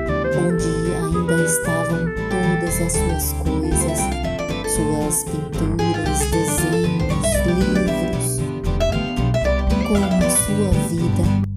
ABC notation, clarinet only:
X:1
M:4/4
L:1/8
Q:"Swing" 1/4=231
K:Am
V:1 name="Clarinet"
d c2 A4 G | ^G B3 d2 B A- | A6 z2 | [K:C] z8 |
z8 | z8 | z8 | z8 |
z8 | z8 | z8 |]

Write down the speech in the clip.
onde ainda estavam todas as suas coisas suas pinturas, desenhos, livros. Como a sua vida